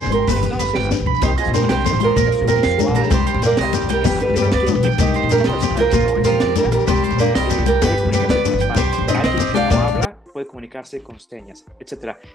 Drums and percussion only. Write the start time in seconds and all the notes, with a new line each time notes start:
0.06 shekere
0.11 closed hi-hat, high conga
0.27 kick, closed hi-hat, shekere
0.43 closed hi-hat, low conga, shekere
0.53 shekere
0.59 closed hi-hat, low conga, shekere
0.75 snare, high conga
0.84 shekere
0.91 snare, low conga, shekere
1.06 kick, low conga
1.15 shekere
1.22 kick, closed hi-hat, high conga, shekere
1.38 closed hi-hat, shekere
1.46 low conga
1.54 closed hi-hat, shekere
1.61 high conga
1.69 snare, closed hi-hat
1.85 closed hi-hat, low conga, shekere
2.00 closed hi-hat, high conga, low conga
2.16 kick, closed hi-hat, low conga, shekere
2.32 closed hi-hat
2.39 high conga
2.48 closed hi-hat, low conga, shekere
2.56 low conga
2.63 snare, closed hi-hat
2.71 low conga
2.79 closed hi-hat, high conga, low conga, shekere
2.88 low conga
2.95 closed hi-hat, low conga, shekere
3.03 low conga, shekere
3.10 kick, closed hi-hat, high conga, shekere
3.27 closed hi-hat, shekere
3.34 low conga
3.42 closed hi-hat, shekere
3.49 high conga
3.57 snare, closed hi-hat
3.73 closed hi-hat, low conga, shekere
3.89 snare, closed hi-hat, high conga, low conga
4.04 kick, closed hi-hat, low conga, shekere
4.20 closed hi-hat
4.29 high conga
4.36 closed hi-hat, low conga, shekere
4.45 low conga
4.52 snare, closed hi-hat
4.60 low conga
4.67 closed hi-hat, high conga, low conga, shekere
4.77 low conga
4.83 closed hi-hat, low conga, shekere
4.92 low conga, shekere
4.98 kick, closed hi-hat, high conga, shekere
5.14 closed hi-hat, shekere
5.24 low conga
5.29 closed hi-hat, shekere
5.38 high conga
5.44 snare, closed hi-hat
5.60 closed hi-hat, low conga, shekere
5.77 snare, closed hi-hat, high conga, low conga
5.91 kick, closed hi-hat, low conga, shekere
6.08 closed hi-hat
6.15 high conga
6.24 closed hi-hat, low conga, shekere
6.32 low conga
6.40 snare, closed hi-hat
6.48 low conga
6.56 closed hi-hat, high conga, low conga, shekere
6.64 low conga
6.71 closed hi-hat, low conga, shekere
6.79 low conga, shekere
6.87 kick, closed hi-hat, high conga, shekere
6.96 low conga, shekere
7.03 closed hi-hat, low conga
7.11 low conga, shekere
7.18 closed hi-hat, low conga, shekere
7.27 high conga
7.35 snare, closed hi-hat, shekere
7.50 closed hi-hat, low conga, shekere
7.66 closed hi-hat, high conga, low conga, shekere
7.75 low conga
7.82 kick, closed hi-hat, low conga, shekere
7.89 shekere
7.98 closed hi-hat
8.05 high conga, low conga
8.13 closed hi-hat, low conga, shekere
8.20 low conga
8.28 kick, snare, closed hi-hat, high conga
8.37 shekere
8.44 closed hi-hat, low conga, shekere
8.60 closed hi-hat, low conga, shekere
8.75 kick, closed hi-hat, high conga, shekere
8.92 closed hi-hat, shekere
8.98 low conga
9.08 closed hi-hat, shekere
9.14 high conga
9.24 snare, closed hi-hat
9.37 closed hi-hat, low conga, shekere
9.54 snare, closed hi-hat, high conga, low conga
9.70 kick, closed hi-hat, low conga, shekere
9.88 closed hi-hat
9.95 high conga
10.02 shekere